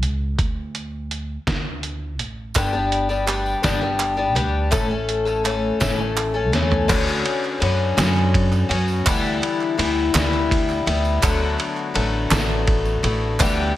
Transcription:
0.02 C#2, closed hi-hat
0.39 D2, kick, closed hi-hat
0.75 closed hi-hat
1.11 closed hi-hat
1.47 D2, kick, snare, closed hi-hat
1.83 closed hi-hat
2.19 A1, closed hi-hat
2.54 G1 G2 D3 G3 B3 D4 G4, kick, clap, closed hi-hat, tambourine
2.73 G3 B3 D4 G4
2.92 closed hi-hat
3.09 G3 B3 D4 G4, tambourine
3.27 G3 B3 D4 G4, clap, closed hi-hat, tambourine
3.46 tambourine
3.63 G1 G2 D3 G3 B3 D4 G4, kick, snare, closed hi-hat, tambourine
3.81 G3 B3 D4 G4
4.00 clap, closed hi-hat
4.17 G3 B3 D4 G4
4.35 D2 G3 B3 D4 G4, clap, closed hi-hat
4.71 A1 A2 E3 A3 C#4 A4, kick, clap, closed hi-hat, tambourine
4.90 A3 C#4 A4
5.09 closed hi-hat
5.25 A3 C#4 A4, clap, tambourine
5.44 E3 A3 C#4 A4, clap, closed hi-hat, tambourine
5.80 A1 A2 E3 A3 C#4 A4, kick, snare, clap, closed hi-hat, tambourine
5.98 A3 C#4 A4
6.17 clap, closed hi-hat
6.34 A3 C#4 A4
6.52 E2 E3 A3 C#4 A4, snare, clap, closed hi-hat
6.72 clap, floor tom
6.88 D2 D3 B3 C#4 F#4, kick, clap, crash, ride, tambourine
7.07 tambourine
7.26 clap, ride
7.45 clap
7.60 F#2 D3 B3 C#4 F#4, ride
7.97 F#2 D3 B3 C#4 F#4, snare, clap, ride, tambourine
8.17 clap
8.34 kick, ride
8.52 clap, tambourine
8.69 F#2 B3 C#4 F#4, ride
8.88 tambourine
9.06 D2 D3 E3 G3 B3 E4, kick, clap, ride, tambourine
9.25 tambourine
9.43 clap, ride
9.61 clap
9.78 D2 E3 G3 B3 E4, ride
10.14 D2 D3 E3 G3 B3 E4, snare, clap, ride, tambourine
10.33 clap
10.51 kick, ride
10.69 clap, tambourine
10.86 D2 G3 B3 E4, ride
11.05 tambourine
11.22 D2 D3 F#3 A3 B3 F#4, kick, clap, ride, tambourine
11.59 clap, ride
11.77 clap
11.94 A1 F#3 A3 B3 F#4, ride
12.31 A1 D3 F#3 A3 B3 F#4, snare, clap, ride, tambourine
12.50 clap
12.67 kick, ride
12.85 tambourine
13.03 A1 A3 B3 F#4, ride
13.39 D2 D3 E3 G3 B3 G4, kick, clap, ride, tambourine

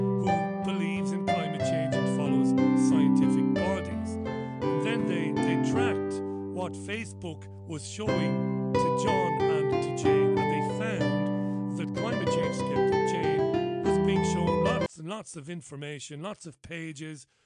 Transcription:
Already playing: B2 G3 G4 B4
0.27 F3 D5 G5
0.62 G3
0.96 G3
1.28 F3 D5 F5
1.60 C3 C5 E5
1.92 G3 B4 D5
2.26 C4
2.58 D4 G4 C5
2.91 G3
3.23 C4
3.56 F2 A4 D5
3.91 A3
4.25 C3 A4 C5
4.62 D3 G4 B4
4.99 A3
5.37 C3 F4 A4
5.71 G2 B3
5.76 D4 G4
8.06 C3 G3 E4 C5
8.75 B4
9.07 A4
9.40 G4
9.72 F4
10.03 B2 G3 D4 G4
10.37 A4
10.69 B4
10.98 B2 G3 D4 D5
11.94 C3 G3 E4 C5
12.12 D5
12.27 B4
12.43 C5
12.60 B4
12.76 G4
12.92 A4
13.23 G4
13.39 E4
13.54 F4
13.83 E2 G3 E4 G4
14.16 A4
14.47 B4
14.65 D5
14.79 E2 G3 E4 C5

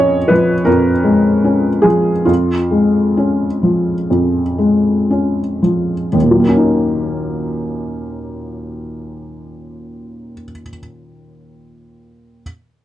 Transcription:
Already playing: F2 F3 C#4 C#5 D#5
0.28 F3 B4
0.65 F2 A#4
1.04 G#3
1.44 C#4
1.82 F3 G#4
2.25 F2 F4
2.71 G#3
3.17 C#4
3.63 F3
4.10 F2
4.58 G#3
5.11 C#4
5.63 F3
6.13 D#2
6.22 A#2
6.31 F#3
6.40 A#3
6.48 C#4
6.57 D#4

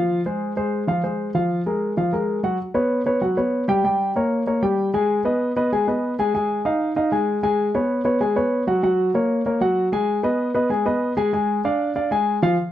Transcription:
Already playing: F3 F4 F5
0.26 G#3 G#4 C5
0.56 G#3 G#4 C5
0.87 F3 F4 F5
1.03 G#3 G#4 C5
1.35 F3 F4 F5
1.66 G#3 G#4 A#4
1.97 F3 F4 F5
2.13 G#3 G#4 A#4
2.43 F#3 F#4 F#5
2.74 B3 B4 C#5
3.06 B3 B4 C#5
3.21 F#3 F#4 F#5
3.37 B3 B4 C#5
3.68 G3 G4 G5
3.84 G3 G4 G5
4.16 A#3 A#4 C#5
4.47 A#3 A#4 C#5
4.62 G3 G4 G5
4.94 G#3 G#4 G#5
5.25 B3 B4 D#5
5.56 B3 B4 D#5
5.72 G#3 G#4 G#5
5.88 B3 B4 D#5
6.19 G#3 G#4 G#5
6.34 G#3 G#4 G#5
6.65 D#4 D#5 F5
6.96 D#4 D#5 F5
7.12 G#3 G#4 G#5
7.43 G#3 G#4 G#5
7.75 B3 B4 C#5
8.05 B3 B4 C#5
8.20 G#3 G#4 G#5
8.36 B3 B4 C#5
8.67 F#3 F#4 F#5
8.83 F#3 F#4 F#5
9.14 A#3 A#4 C#5
9.46 A#3 A#4 C#5
9.61 F#3 F#4 F#5
9.92 G#3 G#4 G#5
10.23 B3 B4 D#5
10.54 B3 B4 D#5
10.69 G#3 G#4 G#5
10.86 B3 B4 D#5
11.17 G#3 G#4 G#5
11.33 G#3 G#4 G#5
11.64 D4 D5 F5
11.95 D4 D5 F5
12.11 G#3 G#4 G#5
12.42 F3 F4 F5

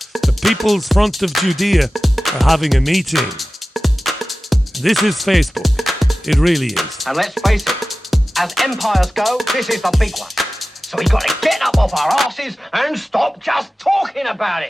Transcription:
0.01 closed hi-hat, shaker
0.15 cross-stick, shaker
0.24 kick, open hi-hat, shaker
0.38 closed hi-hat, shaker
0.46 clap, shaker
0.60 cross-stick, closed hi-hat, shaker
0.69 open hi-hat, shaker
0.83 closed hi-hat, shaker
0.91 kick, closed hi-hat, shaker
1.05 shaker
1.14 open hi-hat, shaker
1.28 closed hi-hat, shaker
1.36 clap, shaker
1.50 closed hi-hat, shaker
1.59 open hi-hat, shaker
1.73 kick, shaker
1.81 closed hi-hat, shaker
1.96 cross-stick, shaker
2.04 kick, open hi-hat, shaker
2.18 cross-stick, closed hi-hat, shaker
2.26 clap, open hi-hat, shaker
2.41 kick, closed hi-hat, shaker
2.49 cross-stick, open hi-hat, shaker
2.63 closed hi-hat, shaker
2.72 kick, closed hi-hat, shaker
2.86 open hi-hat, shaker
2.94 open hi-hat, shaker
3.08 closed hi-hat, shaker
3.17 clap, shaker
3.31 closed hi-hat, shaker
3.39 open hi-hat, shaker
3.53 shaker
3.62 closed hi-hat, shaker
3.76 cross-stick, shaker
3.84 kick, open hi-hat, shaker
3.99 closed hi-hat, shaker
4.07 clap, shaker
4.21 cross-stick, closed hi-hat, shaker
4.30 open hi-hat, shaker
4.44 closed hi-hat, shaker
4.52 kick, closed hi-hat, shaker
4.66 shaker
4.75 open hi-hat, shaker
4.89 closed hi-hat, shaker
4.97 clap, shaker
5.12 closed hi-hat, shaker
5.20 open hi-hat, shaker
5.34 kick, shaker
5.42 closed hi-hat, shaker
5.57 cross-stick, shaker
5.65 kick, open hi-hat, shaker
5.79 cross-stick, closed hi-hat, shaker
5.87 clap, open hi-hat, shaker
6.02 kick, closed hi-hat, shaker
6.10 cross-stick, open hi-hat, shaker
6.24 closed hi-hat, shaker
6.33 kick, closed hi-hat, shaker
6.47 open hi-hat, shaker
6.55 open hi-hat, shaker
6.69 closed hi-hat, shaker
6.78 clap, shaker
6.92 closed hi-hat, shaker
7.00 open hi-hat, shaker
7.14 shaker
7.23 closed hi-hat, shaker
7.37 cross-stick, shaker
7.45 kick, open hi-hat, shaker
7.60 closed hi-hat, shaker
7.68 clap, shaker
7.82 cross-stick, closed hi-hat, shaker
7.91 open hi-hat, shaker
8.05 closed hi-hat, shaker
8.13 kick, closed hi-hat, shaker
8.27 shaker
8.36 open hi-hat, shaker
8.50 closed hi-hat, shaker
8.58 clap, shaker
8.72 closed hi-hat, shaker
8.81 open hi-hat, shaker
8.95 kick, shaker
9.03 closed hi-hat, shaker
9.17 cross-stick, shaker
9.26 open hi-hat, shaker
9.40 cross-stick, closed hi-hat, shaker
9.48 clap, open hi-hat, shaker
9.62 closed hi-hat, shaker
9.71 cross-stick, open hi-hat, shaker
9.85 closed hi-hat, shaker
9.94 kick, closed hi-hat, crash, shaker
10.08 open hi-hat, shaker
10.16 open hi-hat, shaker
10.30 closed hi-hat, shaker
10.39 clap, shaker
10.53 closed hi-hat, shaker
10.61 open hi-hat, shaker
10.75 shaker
10.84 closed hi-hat, shaker
10.98 cross-stick, shaker
11.06 kick, open hi-hat, shaker
11.20 closed hi-hat, shaker
11.29 clap, shaker
11.43 cross-stick, closed hi-hat, shaker
11.51 open hi-hat, shaker
11.66 closed hi-hat, shaker
11.74 kick, closed hi-hat, shaker
11.88 shaker
11.97 open hi-hat, shaker
12.11 closed hi-hat, shaker
12.19 clap, shaker

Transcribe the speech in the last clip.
The People's Front of Judea are having a meeting. This is Facebook. It really is. And let's face it, as empires go, this is the big one. So we got to get up off our asses and stop just talking about it.